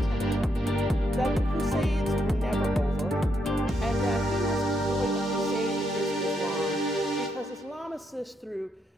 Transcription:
0.00 0.18 G1 medium
0.00 0.63 G2 medium
0.00 0.64 G3 medium
0.00 3.65 G3 medium
0.00 0.64 A#3 medium
0.00 3.65 A#3 medium
0.00 0.17 D4 medium
0.00 0.64 D4 medium
0.00 3.65 D4 medium
0.00 0.18 G4 medium
0.00 0.65 G4 medium
0.00 0.18 A#4 medium
0.20 0.53 G1 medium
0.20 0.35 D4 medium
0.20 0.35 G4 medium
0.20 0.35 A#4 medium
0.20 closed hi-hat medium
0.32 closed hi-hat soft
0.43 kick loud
0.43 closed hi-hat medium
0.55 0.88 G1 loud
0.55 0.87 D4 medium
0.55 0.87 G4 medium
0.55 0.87 A#4 medium
0.55 closed hi-hat soft
0.66 1.80 G2 medium
0.66 1.80 G3 medium
0.66 1.80 A#3 medium
0.66 1.81 D4 medium
0.66 1.81 G4 medium
0.66 closed hi-hat medium
0.78 closed hi-hat soft
0.90 1.23 G1 loud
0.90 1.05 D4 medium
0.90 1.05 G4 medium
0.90 1.05 A#4 medium
0.90 kick loud
0.90 closed hi-hat medium
1.13 closed hi-hat medium
1.25 1.69 G1 medium
1.25 1.69 D4 medium
1.25 1.69 G4 medium
1.25 1.69 D5 medium
1.25 closed hi-hat soft
1.36 kick loud
1.36 closed hi-hat medium
1.60 closed hi-hat medium
1.71 1.81 G1 medium
1.71 1.80 D4 loud
1.71 1.80 G4 medium
1.71 1.80 C5 loud
1.71 closed hi-hat soft
1.82 2.04 G1 medium
1.82 2.49 G2 medium
1.82 2.50 G3 medium
1.82 2.50 A#3 medium
1.82 2.03 D4 medium
1.82 2.50 D4 medium
1.82 2.04 G4 medium
1.82 2.51 G4 medium
1.82 2.03 A#4 medium
1.82 kick loud
1.82 closed hi-hat medium
2.06 2.39 G1 medium
2.06 2.21 D4 medium
2.06 2.21 G4 medium
2.06 2.21 A#4 medium
2.06 closed hi-hat medium
2.18 closed hi-hat soft
2.29 kick loud
2.29 closed hi-hat medium
2.41 2.74 G1 medium
2.41 2.73 D4 medium
2.41 2.73 G4 medium
2.41 2.73 A#4 medium
2.41 closed hi-hat soft
2.52 3.43 G2 medium
2.52 3.43 G3 medium
2.52 3.43 A#3 medium
2.52 3.44 D4 medium
2.52 3.44 G4 medium
2.52 closed hi-hat medium
2.64 closed hi-hat soft
2.76 3.09 G1 medium
2.76 2.91 D4 medium
2.76 2.91 G4 medium
2.76 2.91 A#4 medium
2.76 kick loud
2.76 closed hi-hat medium
2.99 closed hi-hat medium
3.11 3.43 G1 loud
3.11 3.43 D4 medium
3.11 3.43 G4 medium
3.11 3.43 A4 loud
3.11 closed hi-hat soft
3.23 kick loud
3.23 closed hi-hat medium
3.34 closed hi-hat soft
3.45 3.67 G1 medium
3.45 3.66 G2 medium
3.45 3.66 G3 medium
3.45 3.66 A#3 medium
3.45 3.66 D4 medium
3.45 3.66 G4 medium
3.45 3.67 G4 medium
3.45 3.66 C5 medium
3.45 closed hi-hat medium
3.57 closed hi-hat soft
3.67 5.05 G1 medium
3.67 7.24 G3 medium
3.67 7.26 G3 medium
3.67 7.26 A#3 medium
3.67 7.26 D4 medium
3.67 7.27 D4 medium
3.67 7.26 G4 medium
3.67 7.28 G4 medium
3.67 7.26 A#4 medium
3.67 kick loud
3.67 floor tom loud
3.67 crash medium
3.67 impact medium

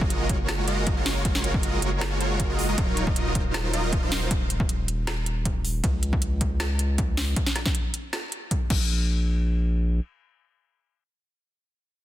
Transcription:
0.00 2.76 F#1 medium
0.00 0.27 F4 medium
0.00 0.27 F#4 medium
0.00 0.27 A#4 medium
0.00 0.27 D#5 medium
0.00 kick loud
0.10 closed hi-hat medium
0.29 0.66 G#3 medium
0.29 0.66 F4 medium
0.29 0.66 F#4 medium
0.29 0.66 A#4 medium
0.29 kick medium
0.29 closed hi-hat medium
0.49 snare loud
0.49 closed hi-hat medium
0.68 0.94 G#3 loud
0.68 0.95 F4 medium
0.68 0.95 F#4 medium
0.68 0.94 A#4 medium
0.68 0.94 D#5 loud
0.68 closed hi-hat medium
0.87 kick loud
0.87 closed hi-hat medium
0.97 1.23 G#3 medium
0.97 1.23 F4 medium
0.97 1.23 F#4 medium
0.97 1.23 A#4 medium
0.97 1.23 C#5 medium
1.06 snare medium
1.06 open hi-hat medium
1.25 1.52 G#3 medium
1.25 1.52 F4 medium
1.25 1.52 F#4 medium
1.25 1.52 A#4 medium
1.25 1.52 C#5 loud
1.25 kick loud
1.25 closed hi-hat medium
1.25 ride medium
1.35 snare medium
1.44 closed hi-hat medium
1.54 1.80 G#3 medium
1.54 1.80 F#4 medium
1.54 1.80 D#5 medium
1.54 kick loud
1.63 closed hi-hat medium
1.82 2.18 G#3 medium
1.82 2.19 F4 medium
1.82 2.19 F#4 medium
1.82 2.19 A#4 medium
1.82 2.19 C#5 medium
1.82 closed hi-hat medium
2.01 snare loud
2.01 closed hi-hat medium
2.21 2.47 G#3 medium
2.21 2.47 F4 medium
2.21 2.47 F#4 medium
2.21 2.47 A#4 medium
2.21 2.47 C#5 loud
2.21 closed hi-hat medium
2.40 kick medium
2.40 closed hi-hat medium
2.50 2.67 G#3 medium
2.50 2.66 F4 medium
2.50 2.67 F#4 medium
2.50 2.67 A#4 medium
2.50 2.67 D#5 medium
2.59 open hi-hat medium
2.69 2.76 G#3 medium
2.69 2.76 F4 medium
2.69 2.76 F#4 medium
2.69 2.76 A#4 medium
2.69 2.76 D#5 medium
2.78 5.82 D#1 medium
2.78 3.05 F#3 medium
2.78 3.05 D#4 medium
2.78 3.05 F4 medium
2.78 3.05 A#4 medium
2.78 3.05 C#5 loud
2.78 kick loud
2.78 closed hi-hat medium
2.78 ride medium
2.97 closed hi-hat medium
3.07 kick loud
3.16 closed hi-hat medium
3.35 3.71 F#3 medium
3.35 kick medium
3.35 closed hi-hat medium
3.54 snare loud
3.54 closed hi-hat medium
3.73 4.00 F#3 loud
3.73 4.00 D#4 medium
3.73 4.00 F4 medium
3.73 4.00 A#4 loud
3.73 4.00 D#5 loud
3.73 closed hi-hat medium
3.93 kick loud
3.93 closed hi-hat medium
4.03 4.29 F#3 medium
4.03 4.29 D#4 medium
4.03 4.29 F4 medium
4.03 4.29 A#4 medium
4.03 4.29 C5 medium
4.12 snare medium
4.12 open hi-hat medium
4.31 kick loud
4.31 closed hi-hat medium
4.31 ride medium
4.50 closed hi-hat medium
4.60 kick loud
4.69 closed hi-hat medium
4.88 closed hi-hat medium
5.07 snare loud
5.07 closed hi-hat medium
5.26 closed hi-hat medium
5.45 kick medium
5.45 closed hi-hat medium
5.65 open hi-hat medium
5.84 7.35 C#2 medium
5.84 kick loud
5.84 closed hi-hat medium
5.84 ride soft
6.03 closed hi-hat medium
6.13 kick loud
6.22 closed hi-hat medium
6.41 kick medium
6.41 closed hi-hat medium
6.60 snare loud
6.60 closed hi-hat medium
6.79 closed hi-hat medium
6.98 kick loud
6.98 closed hi-hat medium
7.17 snare medium
7.17 open hi-hat medium
7.36 kick loud
7.36 closed hi-hat medium
7.36 ride soft
7.46 snare medium
7.56 snare medium
7.56 closed hi-hat medium
7.66 kick loud
7.66 snare medium
7.75 closed hi-hat medium
7.94 closed hi-hat medium
8.13 snare loud
8.13 closed hi-hat medium
8.32 closed hi-hat medium
8.51 kick medium
8.51 closed hi-hat medium
8.70 10.00 A#1 loud
8.70 kick loud
8.70 crash medium

